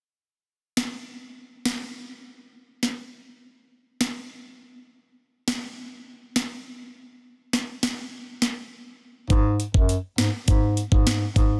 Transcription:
0.77 snare
1.65 snare
2.83 snare
4.01 snare
5.48 snare
6.36 snare
7.53 snare
7.83 snare
8.42 snare
9.30 bass clarinet G#2, kick, closed hi-hat
9.60 closed hi-hat
9.74 bass clarinet F#2, kick
9.89 closed hi-hat
10.18 bass clarinet G#2, snare, closed hi-hat
10.48 bass clarinet G#2, kick, closed hi-hat
10.77 closed hi-hat
10.92 bass clarinet G#2, kick
11.07 snare, closed hi-hat
11.36 bass clarinet G#2, kick, closed hi-hat

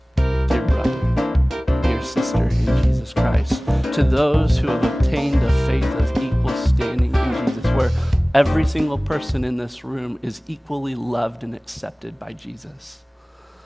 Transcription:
0.17 fingered electric bass C2, clav C3, horn section E4 G4 A#4, kick, closed hi-hat
0.50 clav E3 A#3 D4, hollow-body jazz guitar A#3 D4 E4 C5, closed hi-hat
0.68 clav A#3 D4, horn section E4 G4 C5, kick, snare
0.83 clav C3, muted hollow-body jazz guitar stroke, muted fingered electric bass stroke, snare, closed hi-hat
1.01 fingered electric bass A#1, muted hollow-body jazz guitar stroke
1.16 clav E3 A#3 D4, hollow-body jazz guitar A#3 D4 E4 C5, snare, closed hi-hat
1.34 fingered electric bass C2, clav A#3 D4, muted hollow-body jazz guitar stroke, kick
1.50 clav A#3 D4, horn section E4 G4 A#4, muted hollow-body jazz guitar stroke, closed hi-hat
1.67 clav C3, hollow-body jazz guitar A#3 D4 E4 C5, kick
1.83 clav E3 A#3 D4, horn section E4 G4 C5, muted hollow-body jazz guitar stroke, kick, closed hi-hat
2.00 muted hollow-body jazz guitar stroke, snare
2.16 hollow-body jazz guitar A#3 D4 E4 C5, snare, closed hi-hat
2.34 fingered electric bass A#1, clav E3 A#3 D4
2.49 fingered electric bass A#1, muted hollow-body jazz guitar stroke, open hi-hat
2.67 fingered electric bass B1, clav C3, hollow-body jazz guitar A#3 D4 E4 C5
2.83 fingered electric bass C2, clav C3, kick, closed hi-hat
3.16 fingered electric bass A#1, clav E3 A#3 D4, hollow-body jazz guitar A#3 D4 E4 C5, closed hi-hat
3.34 clav A#3 D4, kick, snare
3.50 muted hollow-body jazz guitar stroke, muted fingered electric bass stroke, snare, closed hi-hat
3.67 fingered electric bass C2, clav E3 A#3 D4, muted hollow-body jazz guitar stroke
3.84 hollow-body jazz guitar A#3 D4 E4 C5, closed hi-hat
4.00 fingered electric bass C2, clav C3, muted hollow-body jazz guitar stroke, kick
4.17 muted hollow-body jazz guitar stroke, closed hi-hat
4.34 fingered electric bass A#1, clav E3 A#3 D4, muted hollow-body jazz guitar stroke, kick
4.50 clav C3, kick, closed hi-hat
4.67 clav E3 A#3 D4, hollow-body jazz guitar A#3 D4 E4 C5, snare
4.82 hollow-body jazz guitar A#3 D4 E4 C5, clav A#3 D4, muted fingered electric bass stroke, snare, closed hi-hat
5.00 fingered electric bass C2, clav C3, kick
5.16 clav A#3 D4, muted hollow-body jazz guitar stroke, open hi-hat
5.33 fingered electric bass B1, hollow-body jazz guitar A#3 D4 E4 C5, kick
5.48 fingered electric bass C2, horn section E4 G4 A#4, kick, closed hi-hat
5.81 hollow-body jazz guitar A#3 D4 E4 C5, closed hi-hat
6.00 horn section E4 G4 C5, kick, snare
6.14 muted fingered electric bass stroke, muted hollow-body jazz guitar stroke, snare, closed hi-hat
6.31 fingered electric bass A#1, muted hollow-body jazz guitar stroke
6.47 hollow-body jazz guitar A#3 D4 E4 C5, snare, closed hi-hat
6.65 fingered electric bass C2, muted hollow-body jazz guitar stroke, kick
6.80 horn section E4 G4 A#4, muted hollow-body jazz guitar stroke, closed hi-hat
6.98 muted hollow-body jazz guitar stroke, kick
7.13 horn section D4 E4 G4, kick, closed hi-hat
7.32 hollow-body jazz guitar A#3 D4 E4 C5, snare
7.47 muted hollow-body jazz guitar stroke, snare, closed hi-hat
7.64 fingered electric bass A#1, hollow-body jazz guitar A#3 D4 E4 C5
7.79 fingered electric bass D#1, open hi-hat
7.97 fingered electric bass E1, muted hollow-body jazz guitar stroke
8.13 fingered electric bass F1, kick, closed hi-hat
8.45 fingered electric bass F1, hollow-body jazz guitar A3 D#4 G4 C5, closed hi-hat
8.63 kick, snare
8.78 muted fingered electric bass stroke, muted hollow-body jazz guitar stroke, snare, closed hi-hat
8.95 fingered electric bass G1, muted hollow-body jazz guitar stroke
9.11 hollow-body jazz guitar A3 D#4 G4 C5, snare, closed hi-hat
9.29 fingered electric bass G1, muted hollow-body jazz guitar stroke, kick

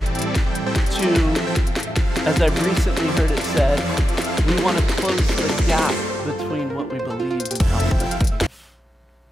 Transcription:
Already playing: ambient pad A2 E3 G3 C4 A4, supersaw synth G3 C4 E4 A4 D5
0.06 synth arpeggio sound G5, closed hi-hat
0.15 synth arpeggio sound G5, closed hi-hat
0.19 closed hi-hat
0.22 closed hi-hat
0.26 synth arpeggio sound E5
0.35 synth arpeggio sound E4, kick, snare, closed hi-hat
0.46 supersaw synth G3 C4 E4 A4 G5, synth arpeggio sound G5
0.55 synth arpeggio sound G5, closed hi-hat
0.66 supersaw synth G3 C4 E4 A4 G5, synth arpeggio sound C5
0.75 supersaw synth G3 C4 E4 A4 G5, synth arpeggio sound G4, kick, snare, closed hi-hat
0.86 supersaw synth G3 C4 E4 A4 D5, synth arpeggio sound G4, closed hi-hat
0.96 synth arpeggio sound G5, closed hi-hat
0.99 closed hi-hat
1.02 synth arpeggio sound A4, closed hi-hat
1.16 ambient pad F2 F3 E4, synth arpeggio sound E4, kick, snare, closed hi-hat, riser
1.26 synth arpeggio sound F5
1.36 synth arpeggio sound A4, snare, closed hi-hat
1.47 supersaw synth F3 C4 E4 A4 G5, synth arpeggio sound C5
1.56 synth arpeggio sound F4, kick, snare, closed hi-hat
1.67 synth arpeggio sound F5, closed hi-hat
1.76 synth arpeggio sound F5, snare, closed hi-hat
1.80 closed hi-hat
1.83 closed hi-hat
1.87 synth arpeggio sound E5
1.96 supersaw synth F3 C4 E4 A4 F5, synth arpeggio sound E4, kick, snare, closed hi-hat
2.07 synth arpeggio sound F5
2.16 synth arpeggio sound F5, snare, closed hi-hat
2.27 supersaw synth F3 C4 E4 A4 F5, synth arpeggio sound C5
2.37 synth arpeggio sound F4, kick, snare, closed hi-hat
2.47 supersaw synth F3 C4 E4 A4 D5, synth arpeggio sound F4, closed hi-hat
2.57 synth arpeggio sound F5, snare, closed hi-hat
2.61 closed hi-hat
2.64 synth arpeggio sound A4, closed hi-hat
2.77 supersaw synth F3, synth arpeggio sound E4, kick, snare, closed hi-hat
2.88 synth arpeggio sound F5
2.97 synth arpeggio sound A4, snare, closed hi-hat
3.08 supersaw synth F3 C4 E4 A4 D5, synth arpeggio sound C5
3.17 synth arpeggio sound F4, kick, snare, closed hi-hat
3.28 synth arpeggio sound F5, closed hi-hat
3.37 synth arpeggio sound F5, snare, closed hi-hat
3.41 closed hi-hat
3.44 closed hi-hat
3.48 synth arpeggio sound E5
3.57 synth arpeggio sound E4, kick, snare, closed hi-hat
3.68 supersaw synth F3 C4 E4 A4 F5, synth arpeggio sound F5
3.78 supersaw synth F3 C4 E4 A4 D5, synth arpeggio sound F5, snare, closed hi-hat
3.88 supersaw synth F3 C4 E4 A4 D5, synth arpeggio sound C5
3.98 synth arpeggio sound F4, kick, snare, closed hi-hat
4.08 synth arpeggio sound F4, closed hi-hat
4.18 supersaw synth F3 C4 E4 A4 F5, synth arpeggio sound F5, snare, closed hi-hat
4.22 closed hi-hat
4.24 closed hi-hat
4.29 synth arpeggio sound A4
4.38 supersaw synth G3 A#3 F4 A4 C5, synth arpeggio sound D4, kick, snare, closed hi-hat
4.49 synth arpeggio sound C5, snare
4.58 synth arpeggio sound G4, snare, closed hi-hat
4.69 supersaw synth G3 A#3 F4 A4 E5, synth arpeggio sound A4, snare
4.78 synth arpeggio sound F4, kick, snare, closed hi-hat
4.89 synth arpeggio sound C5, snare, closed hi-hat
4.98 synth arpeggio sound C5, snare, closed hi-hat
5.02 closed hi-hat
5.05 closed hi-hat
5.09 synth arpeggio sound A#4, snare
5.18 supersaw synth G3 A#3 F4 A4 D5, synth arpeggio sound D4, kick, snare, closed hi-hat
5.29 synth arpeggio sound C5, snare
5.38 synth arpeggio sound C5, snare, closed hi-hat
5.49 supersaw synth G3 A#3 F4 A4 D5, synth arpeggio sound A4, snare
5.59 synth arpeggio sound F4, kick, snare, closed hi-hat
5.69 supersaw synth G3 A#3 F4 A4 C5, synth arpeggio sound F4, snare, closed hi-hat
5.79 synth arpeggio sound C5, snare, closed hi-hat
5.82 closed hi-hat
5.85 closed hi-hat
5.90 synth arpeggio sound G4, snare
5.99 synth arpeggio sound D4
6.10 synth arpeggio sound C5
6.19 synth arpeggio sound G4
6.30 synth arpeggio sound A4
6.39 synth arpeggio sound F4
6.50 synth arpeggio sound C5
6.59 synth arpeggio sound C5
6.70 synth arpeggio sound A#4
6.79 synth arpeggio sound D4
6.90 synth arpeggio sound C5
6.99 synth arpeggio sound C5
7.10 synth arpeggio sound A4
7.20 synth arpeggio sound F4
7.31 synth arpeggio sound F4
7.40 synth arpeggio sound C5, closed hi-hat
7.45 closed hi-hat
7.51 synth arpeggio sound G4, closed hi-hat
7.55 closed hi-hat
7.60 analog synth bass F1, supersaw synth F3 C4 E4 A4 E5, ambient pad F3 C4 E4 G4 A4, synth arpeggio sound E4, digital synth lead E5, kick, closed hi-hat, crash, impact
7.71 synth arpeggio sound F5
7.80 synth arpeggio sound A4, closed hi-hat
7.91 analog synth bass F1, supersaw synth F3 C4 E4 A4 G5, synth arpeggio sound C5, digital synth lead G5, kick
8.00 synth arpeggio sound F4, closed hi-hat
8.11 synth arpeggio sound F5, closed hi-hat
8.20 synth arpeggio sound F5, kick, closed hi-hat
8.24 closed hi-hat
8.27 closed hi-hat
8.32 synth arpeggio sound E5
8.41 analog synth bass F1, supersaw synth F3 C4 E4 A4 F5, synth arpeggio sound E4, digital synth lead F5, snare, closed hi-hat

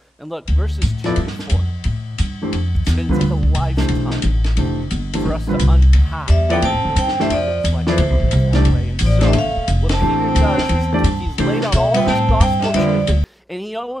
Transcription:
0.48 upright bass D2, ride
0.82 upright bass A2, hi-hat pedal, ride
1.04 grand piano F3 B3 E4 A4 D5, snare, ride
1.16 upright bass G2, ride
1.27 snare
1.39 snare
1.50 upright bass F2, hi-hat pedal, ride
1.84 upright bass A2, ride
2.18 upright bass G2, hi-hat pedal, ride
2.42 grand piano E3 A3 D4 G4 C5
2.53 upright bass F2, ride
2.75 kick
2.86 upright bass E2, snare, hi-hat pedal, ride
3.09 grand piano D3 G3 C4 F4 B4, kick
3.21 upright bass D2, ride
3.43 kick
3.55 upright bass C2, hi-hat pedal, ride
3.77 grand piano E3 A3 D4 G4 C5, snare
3.88 upright bass B1, ride
4.11 snare
4.22 upright bass A1, hi-hat pedal, ride
4.44 snare, ride
4.57 upright bass F1, grand piano E3 A3 D4 G4 C5, ride
4.91 upright bass G1, hi-hat pedal, ride
5.13 grand piano E3 A3 D4 G4 C5, ride
5.25 upright bass A1
5.47 grand piano D3 G3 C4 F4 B4
5.59 upright bass C2, hi-hat pedal, ride
5.82 ride
5.93 upright bass D2, ride
6.28 upright bass E2, alto saxophone G3, vibraphone E5, hi-hat pedal, ride
6.50 grand piano F3 B3 E4 A4 D5, alto saxophone B3, vibraphone G5, ride
6.62 upright bass A2, alto saxophone C4, vibraphone A5, ride
6.74 upright bass F2
6.85 upright bass D2
6.96 upright bass G2, alto saxophone C4, vibraphone G5, hi-hat pedal, ride
7.08 snare
7.20 grand piano E3 A3 D4 G4 C5, alto saxophone G3, vibraphone E5, snare
7.30 upright bass F2, alto saxophone F3, vibraphone D5, ride
7.64 upright bass E2, hi-hat pedal, ride
7.87 alto saxophone E3, grand piano F3 B3 E4 A4 D5, vibraphone C5, snare
7.98 upright bass D2, ride
8.10 upright bass C2
8.20 upright bass A1, kick
8.31 upright bass C2, hi-hat pedal, ride
8.53 grand piano E3 A3 D4 G4 D5, snare, ride
8.65 upright bass F1, ride
8.99 upright bass A1, hi-hat pedal, ride
9.03 alto saxophone F3, vibraphone D5
9.21 grand piano E3 A3 D4 G4 C5, snare, ride
9.26 alto saxophone G3, vibraphone E5
9.33 upright bass G1, alto saxophone A3, ride
9.39 vibraphone F5
9.56 muted upright bass stroke
9.68 upright bass F1, hi-hat pedal, ride
9.89 alto saxophone C4, snare, ride
9.93 vibraphone A5
10.01 upright bass A1, grand piano E3 A3 D4 G4 C5
10.35 upright bass D2, hi-hat pedal, ride
10.58 muted upright bass stroke, snare
10.69 upright bass E2, ride
10.93 grand piano E3 A3 D4 G4 D5
11.04 upright bass G2, hi-hat pedal, ride
11.26 muted upright bass stroke
11.38 upright bass C3, grand piano E3 A3 D4 G4 C5, ride
11.61 snare
11.72 upright bass B2, alto saxophone A3, vibraphone E5, hi-hat pedal, ride
11.94 grand piano G3 C4 F4 B4 E5, alto saxophone B3, vibraphone G5, ride
12.06 upright bass A2, alto saxophone C4, vibraphone A5, snare
12.29 kick
12.40 upright bass G2, alto saxophone C4, vibraphone G5, hi-hat pedal, ride
12.59 alto saxophone F3 G3, vibraphone D#5, snare, ride
12.64 vibraphone E5
12.74 upright bass F2, grand piano D3 G3 C4 F4 B4, alto saxophone F3, vibraphone D5, ride
13.07 upright bass D2, hi-hat pedal, ride

